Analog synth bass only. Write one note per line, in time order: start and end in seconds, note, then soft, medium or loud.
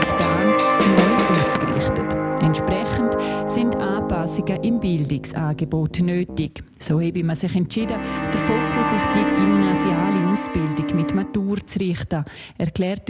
0.00 0.17 C2 medium
0.23 0.40 F2 loud
0.79 1.32 C2 medium
1.36 1.69 G1 medium
1.73 2.83 G#1 loud
2.87 3.59 G#1 medium
3.63 4.73 G#1 medium
4.76 5.87 G#1 loud
5.91 6.24 G#1 medium
6.29 6.46 C2 medium
6.86 7.39 G#1 medium
7.43 7.76 D#1 medium
7.80 10.04 C2 medium